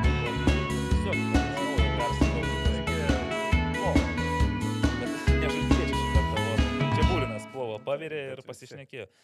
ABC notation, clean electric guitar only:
X:1
M:4/4
L:1/8
Q:1/4=138
K:A
V:1 name="Clean electric guitar"
A B c B2 A F E | A B c B2 A F E | A B c B2 A F E | G B c B2 A G E |
E z6 z |]